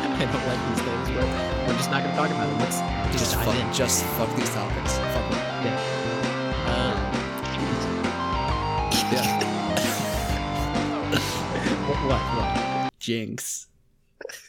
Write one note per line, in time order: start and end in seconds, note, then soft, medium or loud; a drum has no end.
0.00 0.12 C3 medium
0.00 0.13 G3 medium
0.00 0.13 D#4 medium
0.14 0.41 C2 medium
0.14 0.30 C3 medium
0.14 0.30 G3 medium
0.31 0.74 C3 medium
0.31 0.74 A3 medium
0.31 open hi-hat medium
0.45 0.58 A#1 medium
0.59 1.05 F2 medium
0.76 1.04 C3 medium
0.76 1.04 G3 medium
0.76 snare loud
0.76 open hi-hat medium
1.06 1.21 C3 medium
1.06 1.22 G3 medium
1.06 kick medium
1.13 1.20 D#2 medium
1.21 1.47 F2 loud
1.21 1.65 F2 medium
1.21 1.65 C3 medium
1.21 1.36 C5 medium
1.21 kick loud
1.21 open hi-hat medium
1.38 1.50 D#5 medium
1.50 1.65 C5 medium
1.50 kick medium
1.59 1.66 D2 medium
1.65 2.31 F3 medium
1.65 1.81 D#5 medium
1.65 snare loud
1.65 open hi-hat medium
1.69 1.95 F2 medium
1.69 1.96 C3 medium
1.82 1.96 F5 medium
1.97 2.12 F2 medium
1.97 2.13 C3 medium
1.97 3.30 F5 medium
2.14 2.56 F2 medium
2.14 2.56 D3 medium
2.14 open hi-hat medium
2.43 2.50 D3 medium
2.59 2.86 F2 medium
2.59 2.87 C3 medium
2.59 2.84 F3 medium
2.59 snare loud
2.59 open hi-hat medium
2.88 3.03 F2 medium
2.88 3.03 C3 medium
2.88 kick medium
2.97 3.04 G#2 medium
3.04 3.29 F2 medium
3.04 3.47 F2 medium
3.04 3.48 C3 medium
3.04 kick loud
3.04 open hi-hat medium
3.34 kick medium
3.49 3.62 F2 medium
3.49 3.77 F2 medium
3.49 3.77 C3 medium
3.49 snare loud
3.49 open hi-hat medium
3.79 4.05 F2 medium
3.79 3.94 F2 medium
3.79 3.95 C3 medium
3.95 4.37 F2 medium
3.95 4.37 D3 medium
3.95 open hi-hat medium
4.11 4.23 D2 medium
4.25 4.70 A#2 medium
4.40 4.67 F2 medium
4.40 4.67 C3 loud
4.40 snare loud
4.40 open hi-hat medium
4.70 4.84 F2 medium
4.70 4.84 C3 medium
4.70 kick medium
4.77 4.84 D2 medium
4.85 5.11 C2 loud
4.85 5.28 C3 medium
4.85 5.28 G3 medium
4.85 5.02 C5 loud
4.85 kick loud
4.85 open hi-hat medium
5.04 5.17 D#5 medium
5.15 5.31 C5 medium
5.15 kick medium
5.23 5.29 A#1 medium
5.30 5.94 C3 medium
5.30 5.58 C3 medium
5.30 5.58 G3 loud
5.30 snare loud
5.30 open hi-hat medium
5.36 5.50 D#5 medium
5.50 5.63 F5 medium
5.61 5.75 C3 medium
5.61 5.75 G3 medium
5.61 6.94 C5 loud
5.76 6.19 C3 medium
5.76 6.19 A3 loud
5.76 open hi-hat medium
6.04 6.12 A#2 medium
6.21 6.46 C3 medium
6.21 6.49 C3 medium
6.21 6.49 G3 medium
6.21 snare loud
6.21 open hi-hat medium
6.52 6.65 C3 medium
6.52 6.65 G3 medium
6.52 kick medium
6.58 6.65 D#2 medium
6.66 6.93 C2 medium
6.66 7.09 C3 medium
6.66 7.09 G3 medium
6.66 kick loud
6.66 open hi-hat medium
6.97 kick medium
7.12 7.25 C2 medium
7.12 7.39 C3 medium
7.12 7.39 G3 medium
7.12 snare loud
7.12 open hi-hat medium
7.42 7.68 C2 medium
7.42 7.57 C3 medium
7.42 7.57 G3 medium
7.58 8.01 C3 medium
7.58 8.01 A3 medium
7.58 open hi-hat medium
7.72 7.85 A#1 medium
7.87 8.32 F2 medium
8.03 8.30 C3 medium
8.03 8.30 G3 medium
8.03 snare loud
8.03 open hi-hat medium
8.20 8.35 C6 medium
8.32 8.47 C3 medium
8.32 8.47 G3 medium
8.32 8.51 A#5 medium
8.32 kick medium
8.40 8.47 C3 medium
8.48 8.73 G#1 loud
8.48 8.91 G#2 medium
8.48 8.91 D#3 medium
8.48 8.62 C6 loud
8.48 kick loud
8.48 open hi-hat medium
8.63 8.79 A#5 medium
8.78 8.93 G#5 medium
8.78 kick medium
8.85 8.91 F#1 medium
8.92 9.56 G#2 medium
8.92 9.20 G#2 medium
8.92 9.21 D#3 medium
8.92 snare loud
8.92 open hi-hat medium
8.96 9.10 G5 medium
9.11 9.25 G#5 medium
9.25 9.38 G#2 medium
9.25 9.38 D#3 medium
9.25 9.40 G5 medium
9.39 9.81 G#2 medium
9.39 9.81 F3 medium
9.39 9.55 F#5 medium
9.39 open hi-hat medium
9.55 9.69 F5 loud
9.67 9.75 F2 medium
9.67 9.84 D#5 medium
9.83 10.08 G#2 medium
9.83 10.11 G#2 medium
9.83 10.11 D#3 medium
9.83 snare loud
9.83 open hi-hat medium
9.88 10.01 F5 loud
10.04 10.17 D#5 medium
10.13 10.27 G#2 medium
10.13 10.28 D#3 medium
10.13 kick medium
10.19 10.28 G#1 medium
10.19 11.04 F5 medium
10.29 10.54 G1 medium
10.29 10.71 G2 medium
10.29 10.72 D3 medium
10.29 kick loud
10.29 open hi-hat medium
10.59 kick medium
10.73 10.87 G1 medium
10.73 11.00 G2 medium
10.73 11.01 D3 loud
10.73 snare loud
10.73 open hi-hat medium
11.02 11.29 G1 medium
11.02 11.16 G2 medium
11.02 11.17 D3 medium
11.17 11.61 G2 medium
11.17 11.60 E3 medium
11.17 open hi-hat medium
11.35 11.47 F1 medium
11.49 11.94 B1 medium
11.63 11.90 G2 medium
11.63 11.90 D3 loud
11.63 snare loud
11.63 open hi-hat medium
11.83 11.96 B5 loud
11.91 12.07 G2 medium
11.91 12.07 D3 medium
11.91 kick medium
11.98 12.11 B5 medium
12.03 12.09 B1 medium
12.09 12.36 C2 loud
12.09 12.52 C3 medium
12.09 12.52 G3 medium
12.09 12.26 C6 loud
12.09 kick loud
12.09 open hi-hat medium
12.29 12.42 A#5 medium
12.40 12.57 G5 medium
12.40 kick medium
12.47 12.54 A#1 medium
12.54 12.81 C3 medium
12.54 12.89 C3 medium
12.54 12.81 G3 medium
12.54 12.71 G5 loud
12.54 snare loud
12.54 open hi-hat medium
12.72 12.85 G5 medium
12.84 12.89 C3 medium
12.84 12.89 G3 medium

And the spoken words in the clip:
I don't like these things, but we're just not gonna talk about them. Let's just, dive fuck, in. Just fuck these topics. Fuck them. Uh, um. cheese. Yeah. what? What? What? Jinx.